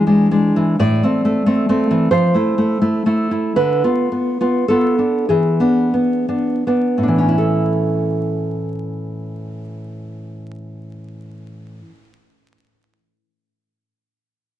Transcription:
Already playing: E3 E4
0.07 G#3 D4
0.31 G#3 D4
0.56 E3
0.79 A2 D5
1.03 A3 C4
1.25 A3
1.46 A3 C4
1.69 A3 C4
1.91 E3
2.11 F3 C5
2.34 A3 E4
2.58 A3
2.82 A3 E4
3.06 A3 E4
3.31 E4
3.56 D3 B4
3.84 B3 F4
4.12 B3
4.41 B3 F4
4.68 B3 F4 A4
4.99 D4
5.29 E3 G#4
5.60 B3 D4
5.94 B3
6.29 B3 D4
6.67 B3 D4
6.98 A2
7.03 D4
7.08 E3
7.18 C#4
7.28 E4
7.38 A4

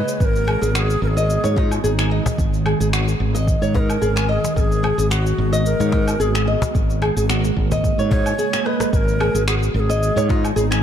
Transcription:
Already playing: C#3 G#3 A#3 F#4 B4 D#5
0.08 cabasa
0.20 G#1 D#3 G#3 B3 B4, kick, cabasa
0.25 A#4
0.36 cabasa
0.47 G#4, cajon slap, low woodblock
0.61 G#1 G#4, cabasa
0.75 F#4 A#4, finger snap, cabasa
0.79 G#4
0.90 cabasa
1.02 G#1 A#4
1.08 G#4
1.17 D#5, cabasa
1.30 cabasa
1.44 G#2 C#5, cajon slap, cabasa
1.56 D#4 F#4, kick, cajon slap
1.62 F4
1.71 cabasa, low woodblock
1.84 G#1 D#4 G#4, cabasa
1.99 G#5, finger snap, cabasa
2.11 D#5
2.26 cajon bass, cajon slap, cabasa
2.38 G#1 C#4 G#4, kick, cabasa
2.54 cabasa
2.66 G#4, cajon slap, low woodblock
2.80 G#1 G#4, cabasa
2.93 F#4, finger snap, cabasa
3.08 cabasa
3.20 G#1
3.35 D#5, cabasa
3.47 kick, cabasa
3.62 G#2 C#5, cabasa
3.74 D#4 B4, kick, cajon bass
3.79 A#4
3.90 cabasa, low woodblock
4.02 G#1 G#4, cabasa
4.16 G#5, finger snap, cabasa
4.29 G#4 A#4 D#5
4.44 cajon slap, cabasa
4.56 G#1 B3 F#4 G#4 A#4, kick, cabasa
4.72 cabasa
4.83 G#4, cajon slap, low woodblock
4.98 G#1 G#4, cabasa
5.10 F#4, finger snap, cabasa
5.26 cabasa
5.38 G#1
5.53 D#5, cabasa
5.65 A#4, cabasa
5.80 G#2 C#5, cajon slap, cabasa
5.92 D#4, kick, cajon slap
6.08 cabasa, low woodblock
6.20 G#1 G#4, cabasa
6.35 G#5, finger snap, cabasa
6.47 D#5
6.62 cajon bass, cajon slap, cabasa
6.74 G#1 C#3 A#3, kick, cabasa
6.90 cabasa
7.02 G#4, cajon slap, low woodblock
7.16 G#1 G#4, cabasa
7.29 F#4, finger snap, cabasa
7.44 cajon slap, cabasa
7.57 G#1, kick
7.71 D#5, cajon bass, cabasa
7.84 kick, cabasa
7.98 G#2 C#5, cabasa
8.11 D#4 C#5, kick, cajon bass
8.26 cabasa, low woodblock
8.39 G#4, cabasa
8.53 G#5, finger snap, cabasa
8.65 B4 D#5, cross-stick
8.80 cross-stick, cajon slap, cabasa
8.93 G#1 D#3 G#3 B3 F#4 A#4 B4, kick, cabasa
9.08 cabasa
9.20 G#4, cajon slap, low woodblock
9.34 G#1 G#4, cabasa
9.47 F#4 G#4, finger snap, cabasa
9.63 cabasa
9.74 G#1 A#4
9.80 G#4
9.89 D#5, cabasa
10.03 cabasa
10.16 G#2 C#5, cajon slap, cabasa
10.29 D#4 F4, kick, cajon slap
10.44 cabasa, low woodblock
10.56 G#1 F4 G#4, cabasa
10.62 D#4
10.71 G#5, finger snap, cabasa

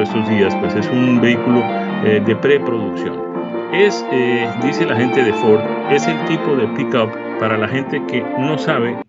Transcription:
Already playing: A#1 D4 F4 D5
0.08 C2 A3 A5
0.26 D#4 F4 C5
0.44 G3 D#4 F4 C5 G5
0.62 F3 D#4 F4 C5 F5
0.79 D#3 D#4 F4 C5 D#5
0.97 D#4 F4 C5
1.07 C3 C5
1.15 D2 F3 D5
1.33 D4 F4 A#4
1.51 G3 D4 F4 A#4 G5
1.69 D4 F4 A#4 F5
1.88 D#2 D#5
2.06 C4 G4 C5 D5
2.24 F2 F3 C5
2.42 C4 F4 A4
2.61 C4 F4 A4
2.80 C4 F4 A4
2.99 C4 F4 A4
3.17 C4 F4 A4
3.34 A#1 A#3 D5
3.54 A#3 F4 A#4
3.71 A#3 F4 A#4 G5
3.89 A#3 F4 A#4 F5
4.08 A#3 F4 A#4
4.24 A#3 F4 A#4 G5
4.42 C2 A3 F5
4.59 D#4 F4 A4 G5
4.77 A3 D#4 F4 A4 A5
4.94 D#4 F4 A4 G5
5.12 D#4 F4 A4
5.30 D#4 F4 A4 A5
5.46 D2 A#3 D5
5.65 D4 F4 A#4
5.83 D#2 A#3 G5
6.02 A#3 D#4 A#4 F5
6.20 F2 A3 D#5
6.39 A3 C4 F4 C5
6.58 A#2 A#3 A#4
6.77 A#3 D4 F4
6.95 A#3 D4 F4
7.15 A#3 D4 F4
7.32 A#3 D4 F4 G4
7.50 A#3 D4 F4
7.68 F2 C4 A4
7.78 C3
7.86 A3 C4
7.97 F4
8.04 D4 A4
8.15 C5
8.24 F5
8.33 A5
8.41 C4 F5
8.51 C5
8.58 A3 A4
8.68 F4
8.76 G2 A#3 A#4
8.85 G3
8.94 C4 D4

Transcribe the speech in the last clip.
estos días, pues es un vehículo de preproducción. Es, dice la gente de Ford, es el tipo de pickup para la gente que no sabe